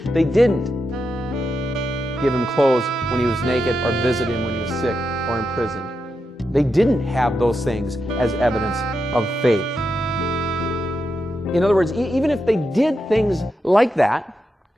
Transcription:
0.04 C2 C3 C4 D4 E4
0.08 B4
0.45 C3 C4 D4 E4
0.50 A4
0.92 B3
1.30 C3 C4 D4 E4
1.34 A4
1.41 B4
1.75 D4
2.17 E4
3.02 G1
3.41 F1 F3 C4 F4 G4 E5
3.46 A4
3.84 F3 C4 G4 C5 E5
4.27 D4
4.68 F3 C4 E4 G4
4.73 B4
6.39 B1
6.80 C2 C3 C4 D4 E4 B4
7.22 C3 C4 D4 E4
7.26 B4
8.06 C3 C4 D4 E4 B4
8.51 C4
8.93 D4
9.77 G1 E4
10.17 F1 F3 C4 E4 G4 A4
10.60 F3 C4 E4 G4
10.64 G#4
10.70 A4
11.45 F3 C4 E4 G4 C5
12.31 C5 F5
12.55 D5 G5
12.97 E5 A5
13.16 B1 D5 G5
13.40 C5 F5

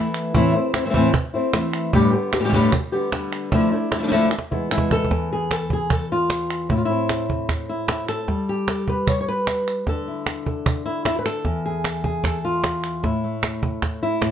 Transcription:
Already playing: E3 A3 B3 E4
0.14 clap
0.34 A2 E3 A3 C4 E4, cajon bass
0.54 A3 C4 E4
0.74 A3 C4 E4, cajon slap, clap
0.85 E3 A3 C4 E4
0.90 E3 A3 C4 E4
0.94 A2 E3 A3 C4 E4, cajon bass
1.13 muted nylon-string guitar stroke, cajon bass, clap
1.34 A3 C4 E4
1.53 E3 A3 C4 E4, cajon slap, clap
1.73 clap
1.93 G2 A2 D3 G3 B3 G4, cajon bass
2.13 D3 G3 B3 G4
2.33 D3 G3 B3 G4, cajon slap, clap
2.40 A2 D3 G3 B3 G4
2.44 A2 D3 G3 B3 G4
2.49 A2 D3 G3 B3 G4, cajon bass
2.53 G2 A2 D3 G3 B3 G4
2.72 muted nylon-string guitar stroke, cajon bass, clap
2.92 D3 G3 B3 G4
3.12 D3 G3 B3 G4, cajon slap, clap
3.33 clap
3.52 D3 F3 A3 D4 E4, cajon bass
3.72 A3 D4 E4
3.92 A3 D4 E4, cajon slap, clap
3.98 F3 A3 D4 E4
4.03 F3 A3 D4 E4
4.07 F3 A3 D4 E4
4.12 D3 F3 A3 D4 E4, cajon slap
4.25 cajon slap
4.31 muted nylon-string guitar stroke, clap
4.38 cajon slap
4.51 E3 G#3 B3 E4, cajon bass
4.71 E3 G#3 B3 E4, clap
4.78 cajon bass
4.91 A4, cajon bass, clap
5.05 cajon bass
5.11 E2, cajon bass, cajon slap
5.31 G#4, cajon slap
5.51 A4, cajon slap, clap
5.70 G#4, cajon bass
5.90 A4, cajon bass, clap
6.12 F4
6.30 cajon slap, clap
6.50 clap
6.69 A2 E4, cajon bass
6.78 F4
6.85 E4
6.90 C4
7.09 cajon slap, clap
7.30 C4, cajon bass
7.49 cajon bass, cajon slap, clap
7.69 E4
7.88 E4, cajon slap, clap
8.09 A4, clap
8.28 G3, cajon bass, cajon slap
8.49 G4
8.68 A4, cajon slap, clap
8.88 B4, cajon bass
9.07 C#5, cajon bass, clap
9.21 C#5
9.28 B4
9.47 cajon slap, clap
9.68 clap
9.87 D3 A4, cajon bass, cajon slap
10.08 E4
10.26 cajon slap, clap
10.46 A4, cajon bass
10.66 cajon bass, clap
10.86 E4
11.05 E4, cajon slap, clap
11.19 B4
11.26 A4, clap
11.45 E2, cajon bass, cajon slap
11.65 G#4, cajon slap
11.84 A4, cajon slap, clap
12.04 G#4, cajon bass
12.24 A4, cajon bass, cajon slap, clap
12.45 F4
12.64 cajon slap, clap
12.84 clap
13.03 A2 E4, cajon bass, cajon slap
13.24 A3
13.43 cajon slap, clap
13.63 cajon bass
13.82 cajon bass, cajon slap, clap
14.03 E4
14.21 A2, cajon slap, clap

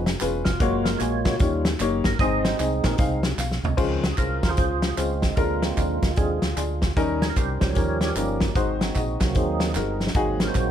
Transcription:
Already playing: F1 D#4
0.06 snare, closed hi-hat, tambourine
0.20 E1 G#3 C#4 F4 B4, clap, closed hi-hat, tambourine
0.45 F1 F4, kick, snare, closed hi-hat, tambourine
0.60 F#1 G#3 A#3 F4 F#4 C#5, kick, closed hi-hat, tambourine
0.84 A#4, snare, closed hi-hat, tambourine
0.99 A#1 A#3 F4 F#4 G#4 C#5, clap, closed hi-hat, tambourine
1.25 A#3 F4 F#4 C#5, kick, snare, closed hi-hat, tambourine
1.39 D#2 D#3 G3 A#3 C#4 D#4 F4 G4 C#5, kick, closed hi-hat, tambourine
1.65 snare, closed hi-hat, tambourine
1.80 F#1 A#3 D#4 G4 C#5, clap, closed hi-hat, tambourine
2.04 G1 A#4, kick, snare, closed hi-hat, tambourine
2.19 G#1 G#2 G#3 C4 D#4 G#4 D#5, kick, closed hi-hat, tambourine
2.43 C5, snare, closed hi-hat, tambourine
2.57 C2 C4 D#4 G#4 D#5, clap, closed hi-hat, tambourine
2.84 A#1 C4 D#4 G#4 A#4, kick, snare, clap, closed hi-hat, tambourine
2.98 C2 G#3 C4 D#4 G#4 F5, kick, closed hi-hat, tambourine
3.23 snare, closed hi-hat, tambourine
3.38 B1 F5, snare, clap, tambourine
3.52 snare
3.63 C2 D#5, floor tom, tambourine
3.77 C#2 C#3 D#3 F3 G#3 C4 C#4 F4 C5, kick, crash, tambourine
4.02 F#4, snare, closed hi-hat, tambourine
4.09 G#4
4.18 C2 G#3 C#4 F4 A#4 C5, kick, clap, closed hi-hat, tambourine
4.43 D#2, kick, snare, closed hi-hat, tambourine
4.49 F4 G#4 C5
4.57 C#2 G#3 C#4 F4 C5, kick, closed hi-hat, tambourine
4.82 snare, closed hi-hat, tambourine
4.89 G#4
4.97 C#2 G#3 C4 C#4 F4 C5, clap, closed hi-hat, tambourine
5.22 kick, snare, closed hi-hat, tambourine
5.29 D#4
5.36 D2 D3 G#3 A#3 C4 D4 F4 A#4, kick, closed hi-hat, tambourine
5.62 snare, closed hi-hat, tambourine
5.77 D#2 G#3 D4 F4 A#4, kick, clap, closed hi-hat, tambourine
6.02 D2, kick, snare, closed hi-hat, tambourine
6.16 D#2 D3 G#3 C4 D4 F4 G#4, kick, closed hi-hat, tambourine
6.42 D2, snare, closed hi-hat, tambourine
6.56 D2 G#3 D4 F4 G#4, clap, closed hi-hat, tambourine
6.82 kick, snare, closed hi-hat, tambourine
6.97 D#2 D#3 G3 C#4 D#4 A#4, kick, closed hi-hat, tambourine
7.22 G#4, snare, closed hi-hat, tambourine
7.30 A#4
7.36 C2 G3 C#4 D#4 G4 A#4 C5, kick, clap, closed hi-hat, tambourine
7.60 C#2 F3 G3 C#4, kick, snare, closed hi-hat, tambourine
7.69 G4 A#4 C#5
7.75 D#2 G3 C#4 D#4 A#4, kick, closed hi-hat, tambourine
8.01 snare, closed hi-hat, tambourine
8.09 A#4
8.15 G1 G3 A#3 C#4 D#4 G4 A#4, clap, closed hi-hat, tambourine
8.40 kick, snare, closed hi-hat, tambourine
8.49 D#4
8.55 G#1 G#2 G#3 C4 D#4 F#4 C5, kick, closed hi-hat, tambourine
8.81 snare, closed hi-hat, tambourine
8.95 A#1 G#3 D#4 F#4 D#5, kick, clap, closed hi-hat, tambourine
9.20 C2 F#3 A#3 C4, kick, snare, clap, closed hi-hat, tambourine
9.34 D#2 G#3 C4 D#4 F#4 G#4 C5, kick, closed hi-hat, tambourine
9.60 snare, closed hi-hat, tambourine
9.75 G1 G#3 D#4 F#4 A#4, snare, clap, tambourine
10.00 snare, tambourine
10.07 snare
10.14 G#1 G#2 F#3 G#3 A#3 C4 D#4 F#4 G#4, kick, closed hi-hat, tambourine
10.40 A#4, snare, closed hi-hat, tambourine
10.48 D#4 F#4 C5
10.55 A#1 G#3 D#4 F#4 C5, kick, clap, closed hi-hat, tambourine

